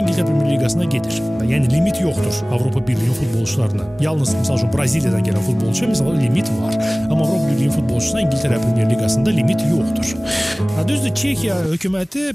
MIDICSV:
0, 0, Header, 1, 2, 480
1, 0, Start_track
1, 0, Key_signature, 3, "major"
1, 0, Tempo, 526778
1, 38, Time_signature, 4, 2, 24, 8
1, 10626, End_track
2, 0, Start_track
2, 0, Title_t, "Steel-string acoustic guitar"
2, 0, Program_c, 0, 25
2, 0, Note_on_c, 0, 52, 53
2, 32, Note_on_c, 0, 45, 61
2, 39, Note_on_c, 0, 57, 52
2, 47, Note_on_c, 0, 61, 52
2, 52, Note_on_c, 0, 64, 59
2, 276, Note_off_c, 0, 64, 0
2, 279, Note_on_c, 0, 64, 45
2, 753, Note_off_c, 0, 52, 0
2, 757, Note_on_c, 0, 52, 52
2, 992, Note_off_c, 0, 61, 0
2, 1003, Note_on_c, 0, 61, 52
2, 1235, Note_on_c, 0, 40, 52
2, 1237, Note_off_c, 0, 45, 0
2, 1477, Note_off_c, 0, 57, 0
2, 1487, Note_on_c, 0, 57, 52
2, 1723, Note_off_c, 0, 61, 0
2, 1732, Note_on_c, 0, 61, 53
2, 1936, Note_off_c, 0, 57, 0
2, 1938, Note_off_c, 0, 61, 0
2, 1959, Note_off_c, 0, 40, 0
2, 1964, Note_on_c, 0, 44, 59
2, 1973, Note_on_c, 0, 56, 52
2, 1977, Note_on_c, 0, 59, 50
2, 1978, Note_off_c, 0, 64, 0
2, 1982, Note_on_c, 0, 68, 63
2, 2204, Note_off_c, 0, 68, 0
2, 2208, Note_on_c, 0, 66, 47
2, 2235, Note_off_c, 0, 52, 0
2, 2691, Note_on_c, 0, 52, 51
2, 2930, Note_off_c, 0, 59, 0
2, 2939, Note_on_c, 0, 59, 51
2, 3159, Note_off_c, 0, 44, 0
2, 3170, Note_on_c, 0, 44, 50
2, 3397, Note_off_c, 0, 56, 0
2, 3408, Note_on_c, 0, 56, 44
2, 3638, Note_off_c, 0, 59, 0
2, 3649, Note_on_c, 0, 59, 50
2, 3858, Note_off_c, 0, 56, 0
2, 3859, Note_off_c, 0, 44, 0
2, 3859, Note_off_c, 0, 66, 0
2, 3882, Note_on_c, 0, 42, 56
2, 3887, Note_off_c, 0, 59, 0
2, 3888, Note_on_c, 0, 57, 49
2, 3897, Note_on_c, 0, 61, 51
2, 3904, Note_on_c, 0, 64, 56
2, 3909, Note_off_c, 0, 52, 0
2, 4120, Note_off_c, 0, 64, 0
2, 4124, Note_on_c, 0, 64, 47
2, 4600, Note_on_c, 0, 54, 50
2, 4838, Note_off_c, 0, 61, 0
2, 4842, Note_on_c, 0, 61, 50
2, 5076, Note_on_c, 0, 49, 49
2, 5318, Note_off_c, 0, 57, 0
2, 5321, Note_on_c, 0, 57, 49
2, 5562, Note_off_c, 0, 61, 0
2, 5566, Note_on_c, 0, 61, 49
2, 5773, Note_off_c, 0, 49, 0
2, 5776, Note_off_c, 0, 54, 0
2, 5777, Note_off_c, 0, 42, 0
2, 5796, Note_on_c, 0, 45, 62
2, 5799, Note_off_c, 0, 57, 0
2, 5803, Note_on_c, 0, 57, 51
2, 5804, Note_off_c, 0, 61, 0
2, 5808, Note_on_c, 0, 61, 53
2, 5812, Note_off_c, 0, 64, 0
2, 5816, Note_on_c, 0, 64, 54
2, 6043, Note_off_c, 0, 64, 0
2, 6046, Note_on_c, 0, 64, 46
2, 6522, Note_on_c, 0, 52, 51
2, 6768, Note_off_c, 0, 61, 0
2, 6772, Note_on_c, 0, 61, 54
2, 7002, Note_off_c, 0, 45, 0
2, 7003, Note_on_c, 0, 40, 57
2, 7239, Note_off_c, 0, 57, 0
2, 7250, Note_on_c, 0, 57, 54
2, 7480, Note_off_c, 0, 61, 0
2, 7491, Note_on_c, 0, 61, 51
2, 7699, Note_off_c, 0, 57, 0
2, 7700, Note_off_c, 0, 61, 0
2, 7724, Note_on_c, 0, 45, 56
2, 7725, Note_off_c, 0, 40, 0
2, 7731, Note_on_c, 0, 57, 57
2, 7738, Note_on_c, 0, 61, 57
2, 7741, Note_off_c, 0, 64, 0
2, 7745, Note_on_c, 0, 64, 55
2, 7968, Note_off_c, 0, 64, 0
2, 7971, Note_on_c, 0, 64, 46
2, 8441, Note_off_c, 0, 52, 0
2, 8445, Note_on_c, 0, 52, 52
2, 8677, Note_off_c, 0, 61, 0
2, 8688, Note_on_c, 0, 61, 54
2, 8922, Note_off_c, 0, 45, 0
2, 8925, Note_on_c, 0, 40, 58
2, 9154, Note_off_c, 0, 57, 0
2, 9165, Note_on_c, 0, 57, 52
2, 9398, Note_off_c, 0, 61, 0
2, 9409, Note_on_c, 0, 61, 51
2, 9613, Note_off_c, 0, 57, 0
2, 9615, Note_off_c, 0, 61, 0
2, 9631, Note_off_c, 0, 40, 0
2, 9635, Note_on_c, 0, 44, 63
2, 9642, Note_on_c, 0, 56, 53
2, 9652, Note_on_c, 0, 59, 54
2, 9653, Note_off_c, 0, 64, 0
2, 9657, Note_on_c, 0, 68, 56
2, 9879, Note_off_c, 0, 68, 0
2, 9882, Note_on_c, 0, 66, 50
2, 9910, Note_off_c, 0, 52, 0
2, 10355, Note_on_c, 0, 52, 55
2, 10599, Note_off_c, 0, 59, 0
2, 10626, Note_off_c, 0, 44, 0
2, 10626, Note_off_c, 0, 52, 0
2, 10626, Note_off_c, 0, 56, 0
2, 10626, Note_off_c, 0, 66, 0
2, 10626, End_track
0, 0, End_of_file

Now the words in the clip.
İngiltərə Premyer Liqasına gedir. Yəni limit yoxdur Avropa Birliyinin futbolçularına. Yalnız məsəl üçün Braziliyadan gələn futbolçuya məsəl limit var. Amma Avropa Birliyinin futbolçusuna İngiltərə Premyer Liqasında limit yoxdur. Düzdür, Çexiya hökuməti